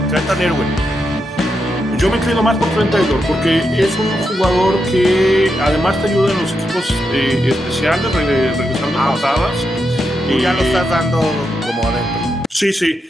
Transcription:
Already playing: D2 D3 A3 D4 A4 D5
0.16 D2 D3 A3 D4, snare, open hi-hat
0.77 D2 D3 A3 D4 A4 D5, kick, open hi-hat
1.18 muted distorted electric guitar stroke, muted fingered electric bass stroke
1.38 B1 B2 F#3 B3, snare, open hi-hat
1.78 D2 D3 A3
1.99 E2 E3 B3 E4, kick, open hi-hat
2.40 D2 D3 A3
2.60 E2 E3 B3 E4, snare
2.81 mid tom
2.92 C#5
3.01 D2 D3 A3 D4 D5, snare
3.11 kick
3.21 E1 E2 B2 E3 B3 E4 G#4 B4 E5, kick, closed hi-hat
3.62 E1 E2 B2, closed hi-hat
3.79 A1 A2 C#5, snare, closed hi-hat
3.84 E3 A3 D5
4.04 snare
4.23 B4, muted fingered electric bass stroke, muted distorted electric guitar stroke, closed hi-hat
4.44 A#1 A#2 F3 A#3, kick, closed hi-hat
4.84 E1 E2 B2, closed hi-hat
5.05 E1 E2 B2 E3, snare, closed hi-hat
5.45 D5, closed hi-hat
5.65 E1 E2 B2 E3 B3 E4 G#4 E5, kick, closed hi-hat
6.07 E1 E2 B2, closed hi-hat
6.27 A1 A2 E3 A3 D5, snare, closed hi-hat
6.68 B4, muted distorted electric guitar stroke, muted fingered electric bass stroke, closed hi-hat
6.90 A#1 A#2 F3 A#3, kick, closed hi-hat
7.30 E1 E2 B2, closed hi-hat
7.51 E1 E2 B2 E3, snare, closed hi-hat
7.92 D5, closed hi-hat
8.12 E1 E2 B2 E3 B3 E4 G#4 E5, kick, closed hi-hat
8.54 E1 E2 B2, closed hi-hat
8.74 A1 A2 E3 A3 D5, snare, closed hi-hat
9.15 B4, muted distorted electric guitar stroke, muted fingered electric bass stroke, closed hi-hat
9.36 A#1 A#2 F3 A#3, kick, closed hi-hat
9.77 E1 E2 B2, closed hi-hat
9.98 E1 E2 B2 E3, snare, closed hi-hat
10.39 D5, closed hi-hat
10.59 E1 E2 B2 E3 B3 E4 G#4 E5, kick, closed hi-hat
11.01 E1 E2 B2, closed hi-hat
11.21 A1 A2 E3 A3 G#5, snare, closed hi-hat
11.42 snare
11.62 G#5, muted fingered electric bass stroke, muted distorted electric guitar stroke, closed hi-hat
11.83 A#1 A#2 F3 A#3, kick, closed hi-hat
12.23 E1 E2 B2, closed hi-hat

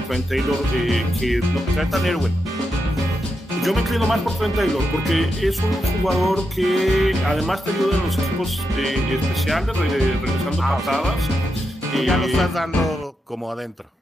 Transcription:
0.00 high conga, shekere
0.11 F1, closed hi-hat, shekere
0.37 G#3 C4 D4 G4, kick, snare, open hi-hat, high conga, shekere
0.51 snare, low conga, shekere
0.63 A#1 D3 F3 C4 D4 G#4, kick, closed hi-hat, shekere
0.77 D#3, closed hi-hat
0.88 F2 F3 C4 D4 G#4, snare, closed hi-hat, high conga, shekere
1.03 F2 D3, low conga, shekere
1.15 G#1, closed hi-hat, high conga, shekere
1.30 kick, closed hi-hat
1.41 F2 F3 C4 D4 G#4, closed hi-hat, shekere
1.55 muted fingered electric bass stroke, snare, shekere
1.67 F1 F3 G#3 C4 D4, muted clean electric guitar stroke, kick, closed hi-hat, low conga, shekere
1.81 G#1, kick, closed hi-hat
1.93 F2 D3 G#3 C4 D4 G4, snare, closed hi-hat, shekere
2.07 F3, snare, high conga, shekere
2.19 F2, closed hi-hat, high conga, shekere
2.45 G#3 C4 D4 G4, open hi-hat, high conga, shekere
2.59 snare, closed hi-hat, shekere
2.71 A#1 D3 F3 C4 D4 G#4, kick, closed hi-hat, shekere
2.85 D#3, kick
2.97 F2 C4 D4 G#4, muted clean electric guitar stroke, snare, closed hi-hat, high conga, shekere
3.10 A#1 D3, closed hi-hat, low conga, shekere
3.23 snare, closed hi-hat, high conga, shekere
3.37 closed hi-hat
3.49 F3 C4 D4 G#4, open hi-hat, shekere
3.62 snare, closed hi-hat, shekere
3.74 F1 F3 G#3 C4 D4 G4, kick, closed hi-hat, low conga, shekere
3.89 F2, closed hi-hat, high conga
4.01 F1 D3 G#3 C4 D4 G4, snare, closed hi-hat, shekere
4.15 F3, snare, high conga, shekere
4.27 F1, snare, closed hi-hat, shekere
4.40 C4 D4 G4, snare
4.53 G#3 C4 D4 G4, kick, open hi-hat, high conga, shekere
4.67 snare, low conga, shekere
4.79 A#1 D3 F3 C4 D4 G#4, kick, closed hi-hat, shekere
4.93 D#3 C4 D4 G#4, closed hi-hat
5.05 F2 F3 C4 D4 G#4, snare, closed hi-hat, high conga, shekere
5.19 F2 D3, snare, low conga, shekere
5.31 G#1, closed hi-hat, high conga, shekere
5.45 kick, closed hi-hat
5.57 F2 F3 C4 G#4, muted clean electric guitar stroke, closed hi-hat, shekere
5.71 snare, shekere
5.83 F1 F3 G#3 C4 D4 G4, kick, closed hi-hat, low conga, shekere
5.98 G#1, kick, closed hi-hat
6.10 F2 D3 G#3 C4 D4 G4, snare, closed hi-hat, shekere
6.24 F3, high conga, shekere
6.36 G#1, closed hi-hat, shekere
6.61 G#3 C4 D4 G4, open hi-hat, high conga, shekere
6.75 snare, closed hi-hat, shekere
6.88 A#1 D3 F3 C4 D4 G#4, kick, closed hi-hat, high conga, shekere
7.02 muted clean electric guitar stroke, kick
7.13 F2 F3 C4 D4 G#4, snare, closed hi-hat, high conga, shekere
7.27 A#1 D3, closed hi-hat, low conga, shekere
7.39 closed hi-hat, high conga, shekere
7.53 closed hi-hat
7.66 F3 C4 D4 G#4, open hi-hat, shekere
7.79 snare, closed hi-hat, shekere
7.91 F1 F3 G#3 C4 D4 G4, kick, closed hi-hat, low conga, shekere
8.05 F2, snare, closed hi-hat
8.17 F1 D3 G#3 C4 D4 G4, snare, closed hi-hat, shekere
8.32 F3, high conga, shekere
8.44 F1, closed hi-hat, high conga, shekere
8.58 C4 D4 G4, snare
8.70 G#3 C4 D4 G4, kick, snare, open hi-hat, high conga, shekere
8.84 snare, shekere
8.96 A#1 D3 F3 C4 D4 G#4, kick, closed hi-hat, high conga, shekere
9.09 D#3 C4 D4 G#4, closed hi-hat
9.21 F2 F3 C4 D4 G#4, snare, closed hi-hat, high conga, shekere
9.35 F2 D3, snare, low conga, shekere
9.48 G#1, snare, closed hi-hat, high conga, shekere
9.61 kick, closed hi-hat
9.74 F2 F3 C4 D4 G#4, closed hi-hat, shekere
9.88 snare, shekere
10.00 F1 F3 G#3 C4 D4 G4, kick, closed hi-hat, low conga, shekere
10.14 G#1, kick, closed hi-hat, high conga
10.26 F2 D3 G#3 C4 D4 G4, snare, closed hi-hat, shekere
10.40 F3, snare, high conga, shekere
10.52 F2, closed hi-hat, shekere
10.66 C4 D4 G4
10.78 G#3 C4 D4 G4, open hi-hat, high conga, shekere
10.91 snare, closed hi-hat, shekere
11.04 A#1 D3 F3 C4 D4, muted clean electric guitar stroke, kick, closed hi-hat, shekere
11.18 D#3 C4 D4 G#4, kick
11.29 F2 F3 C4 D4 G#4, snare, closed hi-hat, high conga, shekere
11.44 A#1 D3, closed hi-hat, low conga, shekere
11.55 closed hi-hat, high conga, shekere
11.69 closed hi-hat
11.81 D3 F3 C4 D4 G#4, open hi-hat, shekere
11.94 snare, closed hi-hat, shekere
12.07 F2 C3 D3 F3 C4 D4 F4, kick, snare, high conga, shekere
12.33 F2 C3 D3 F3 C4 D4 F4, kick, snare, high conga, shekere
12.73 F2 C3 D3 F3 C4 D4 F4, kick, snare, high conga, shekere

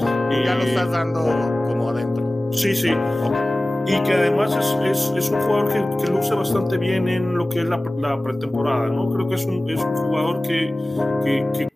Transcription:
0.01 A#2 A#3 C#4 G#4
0.07 C5
1.24 A#2 A#3 C#4
1.29 G#4 C5
2.86 A#2 A#3 C#4
2.91 G#4 C5
3.29 C#3 G#3 D#4
3.33 F4 C5
3.89 C#3 G#3 D#4
3.94 F4 G#4
4.49 C#3 G#3 D#4
4.53 F4 C5
5.30 C#3 G#3 D#4
5.35 F4 C5
5.71 G5
6.16 F5
6.50 A#2 A#3 C#4
6.54 G#4 C5
8.53 A#2 A#3 C#4 G#4
8.58 C#5
9.75 C#3 G#3 D#4
9.79 F4 C5
10.96 C#3 G#3 D#4 F4
11.01 C5

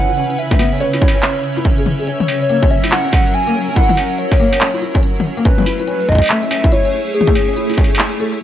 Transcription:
Already playing: C#3 C#4 B4 E5 F#5
0.09 E4, closed hi-hat
0.14 C#4, closed hi-hat
0.17 closed hi-hat
0.21 closed hi-hat
0.24 closed hi-hat
0.30 closed hi-hat
0.38 E5, closed hi-hat
0.51 kick, closed hi-hat, high tom, struck metal
0.59 B3, closed hi-hat, struck metal
0.62 closed hi-hat
0.66 closed hi-hat
0.69 closed hi-hat
0.72 C#4, closed hi-hat
0.74 closed hi-hat
0.76 closed hi-hat
0.78 closed hi-hat
0.80 C#5, closed hi-hat
0.93 E4, closed hi-hat, struck metal
1.01 E4, kick, closed hi-hat
1.08 struck metal
1.15 C#4, closed hi-hat
1.23 clap, closed hi-hat
1.36 closed hi-hat
1.44 closed hi-hat
1.57 E4, closed hi-hat
1.65 kick, closed hi-hat
1.78 G#4, closed hi-hat
1.86 closed hi-hat, high tom
1.99 G#4, closed hi-hat
2.07 F#3 C#4 C#5, closed hi-hat
2.20 closed hi-hat, high tom
2.28 closed hi-hat, struck metal
2.37 A#4
2.42 C#5, closed hi-hat
2.49 A#3, closed hi-hat
2.63 C#4, kick, closed hi-hat
2.71 C#4 E5, closed hi-hat
2.84 E4, closed hi-hat, struck metal
2.92 E4 F#5, clap, closed hi-hat
3.05 C#4, closed hi-hat
3.13 kick, closed hi-hat, struck metal
3.26 closed hi-hat
3.34 G#5, closed hi-hat
3.47 A#3, closed hi-hat
3.55 C#4
3.62 closed hi-hat
3.68 C#4, closed hi-hat
3.76 E4 F#5, kick, closed hi-hat
3.89 E4, closed hi-hat, high tom
3.97 C#4, closed hi-hat, struck metal
4.10 closed hi-hat
4.18 C#5, closed hi-hat
4.32 kick, closed hi-hat, struck metal
4.40 A#3, closed hi-hat
4.53 C#4, closed hi-hat, struck metal
4.61 C#4, clap, closed hi-hat
4.74 E4, closed hi-hat
4.82 E4, closed hi-hat
4.95 C#4, kick, closed hi-hat
5.03 closed hi-hat
5.16 closed hi-hat, high tom
5.24 closed hi-hat
5.37 A#3, closed hi-hat
5.45 A3 C#4 B4, kick, closed hi-hat
5.58 C#4, closed hi-hat, high tom
5.60 G#4, high tom
5.62 high tom
5.64 E4 C#5, closed hi-hat, high tom, struck metal
5.75 E4
5.79 E4 B4, closed hi-hat
5.87 C#4, closed hi-hat
6.01 closed hi-hat
6.09 D#5, kick, closed hi-hat
6.12 kick
6.15 kick
6.18 kick, closed hi-hat, struck metal
6.24 struck metal
6.26 struck metal
6.28 A3 E5, clap, closed hi-hat, struck metal
6.43 C#4, closed hi-hat
6.51 C#4, closed hi-hat, struck metal
6.64 E4, kick, closed hi-hat
6.72 E4 C#5, closed hi-hat
6.85 C#4, closed hi-hat
6.93 closed hi-hat
6.96 closed hi-hat
7.00 closed hi-hat
7.03 closed hi-hat
7.06 closed hi-hat
7.14 G#4, closed hi-hat
7.21 high tom
7.27 A3, kick
7.35 C#4, closed hi-hat, struck metal
7.48 C#4, closed hi-hat
7.56 E4, closed hi-hat
7.70 E4, closed hi-hat, struck metal
7.74 struck metal
7.78 C#4, kick, closed hi-hat, struck metal
7.84 struck metal
7.91 closed hi-hat, struck metal
7.96 clap, closed hi-hat
7.99 closed hi-hat
8.12 closed hi-hat
8.20 A4, closed hi-hat
8.33 closed hi-hat

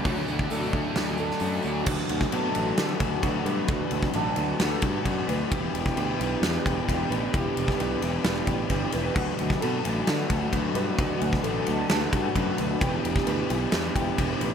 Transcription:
Already playing: B4 D5
0.04 D2 D3 F#3 A3 D4 F#4 C#5, kick, open hi-hat
0.17 tambourine
0.27 D2 F#3 A3 D4 F#4 C#5, tambourine
0.39 kick, tambourine
0.50 D2 D3 F#3 A3 D4 F#4 A4 C#5, open hi-hat, tambourine
0.63 tambourine
0.72 D2 A3 D4 F#4 C#5, kick
0.76 F#3
0.84 tambourine
0.94 D2 D3 F#3 A3 D4 F#4 C#5 D5, snare, open hi-hat
1.06 tambourine
1.18 F#3 A3 D4 F#4 A4 C#5, tambourine
1.30 snare, tambourine
1.39 F#2 D3 F#3 A3 D4 F#4 C#5, open hi-hat, tambourine
1.43 A3
1.62 D2 F#3 A3 D4 F#4 C#5, tambourine
1.75 tambourine
1.85 D2 D3 F#3 A3 D4 F#4 B4, kick, crash
2.07 D2 A3 D4 F#4, ride
2.21 kick, snare
2.30 B2 D3 F#3 A3 D4 F#4 B4, ride
2.34 A4
2.55 A1 A3 D4 F#4 B4, ride
2.77 D3 A3 D4 F#4 A4 B4, snare, ride
2.99 D2 A3 D4 F#4, kick, ride
3.22 D2 F#3 A3 D4 F#4 B4, kick, ride
3.45 G2 A3 D4 F#4 B4, ride
3.67 D2 D3 F#3 A3 D4 F#4 B4, kick, ride
3.91 D2 A3 D4 F#4, ride
4.03 kick, snare
4.13 A1 D3 F#3 A3 D4 F#4 A4 B4, ride
4.36 D2 A3 D4 F#4 B4, ride
4.58 D2 A3 D4 F#4 A4 B4, snare, ride
4.82 G2 A3 D4 F#4, kick, ride
5.04 F#2 F#3 A3 D4 F#4 B4, kick, ride
5.27 D2 A3 D4 F#4 B4, ride
5.50 E1 E3 B3 D4 E4 G4 B4, kick, ride
5.74 E1 B3 E4 G4, ride
5.86 kick, snare
5.96 D2 E3 B3 D4 E4 G4 B4, ride
6.19 B1 B3 D4 E4 G4 B4, ride
6.42 E2 B3 D4 G4 B4, snare, ride
6.47 B4
6.65 E1 B3 E4 G4, kick, ride
6.87 E1 E3 B3 D4 E4 G4 B4, kick, ride
7.10 A1 D4 G4 B4, ride
7.34 E1 E3 B3 D4 E4 G4 B4, kick, ride
7.56 E1 B3 E4 G4, ride
7.68 kick, snare
7.78 B1 E3 B3 D4 E4 G4 B4, ride
8.01 E1 D4 E4 G4 B4, ride
8.05 B3
8.22 E1 B3 D4 G4 B4, snare, ride
8.47 A1 B3 E4 G4, kick, ride
8.69 G1 E3 B3 D4 E4 G4 B4, kick, ride
8.91 E1 D4 G4 B4, ride
9.14 D2 D3 F#3 A3 D4 F#4 B4, kick, crash
9.37 D2 A3 D4 F#4, ride
9.50 kick, snare
9.60 D3 F#3 A3 D4 F#4 A4 B4, ride
9.64 B2
9.84 A1 A3 D4 F#4 B4, ride
10.07 D3 A3 D4 F#4 A4 B4, snare, ride
10.30 D2 A3 D4 F#4, kick, ride
10.52 D2 F#3 A3 D4 F#4 B4, kick, ride
10.75 G2 D4 F#4 B4, ride
10.79 A3
10.99 D2 D3 F#3 A3 D4 F#4 B4, kick, ride
11.21 D2 A3 D4 F#4, ride
11.33 kick, snare
11.43 A1 D3 F#3 A3 D4 F#4 A4, ride
11.47 B4
11.66 D2 A3 D4 F#4 B4, ride
11.88 D2 A3 A4, snare, ride
11.92 D4 F#4 B4
12.11 G2 A3 D4 F#4, kick, ride
12.35 F#2 F#3 A3 D4 F#4 B4, kick, ride
12.58 D2 A3 D4 F#4 B4, ride
12.80 E1 E3 B3 D4 E4 G4 B4, kick, ride
13.04 E1 B3 E4 G4, ride
13.16 kick, snare
13.26 D2 E3 B3 D4 E4 G4 B4, ride
13.49 B1 D4 E4 G4 B4, ride
13.53 B3
13.71 E2 B3 D4 G4 B4, snare, ride
13.95 E1 B3 E4 G4, kick, ride
14.17 E1 E3 B3 D4 E4 G4 B4, kick, ride
14.41 A1 D4 G4 B4, ride

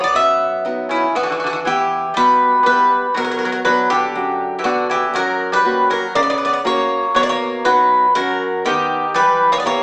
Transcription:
0.00 B3 D5
0.14 F#2 B3 E5
0.65 F#3 B3 D#4
0.89 C#3 E4
1.15 E3 B3 F#4
1.23 D3 F#4
1.30 D3 F#4
1.37 D3 F#4
1.44 D3 F#4
1.52 D3 F#4
1.65 E3 B3 E4 G4
2.14 B2 G3 B4
2.63 G3 B3 E4 G4 B4
3.14 B2 F#3 A#4
3.22 F#3 A#4
3.30 F#3 A#4
3.38 F#3 A#4
3.45 F#3 A#4
3.52 F#3 A#4
3.65 F#3 B3 D4 F#4 B4
3.90 D3 G4
4.15 F#2
4.59 E3 G4
4.64 D3 B3 D4 F#4
4.90 E3 G4
5.14 F#2 F#3 A#4
5.52 G3 B4
5.65 A#3 C#4 F#4
5.90 F#3 A#4
6.15 C#3 A#3 D5
6.23 B3 D5
6.30 B3 D5
6.38 B3 D5
6.45 B3 D5
6.53 B3 D5
6.64 A#3 C#4 F#4 C#5
7.15 B2 F#3 C#5
7.21 A#3 D5
7.29 A#3 C#5
7.65 F#3 B3 D#4 F#4 B4
8.15 F#2 F#3 A#4
8.65 D#3 B3 D#4 G4 F#5
9.14 E3 G3 B4
9.52 A#3 C#5
9.58 B3 D5
9.65 A#3 B3 E4 G4 C#5

